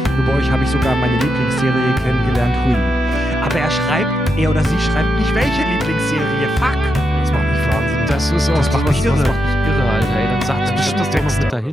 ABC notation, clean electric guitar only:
X:1
M:6/8
L:1/16
Q:3/8=52
K:G
V:1 name="Clean electric guitar"
C, A, G, A, E A, C, A, G, A, E A, | B,, B, G, B, D B, B,, B, G, B, D B, | A,, ^C G, C E C A,, C G, C E C | D, B, G, B, D B, D, A, F, A, E A, |
G,, B, G, B, D B, G,, B, G, B, D B, |]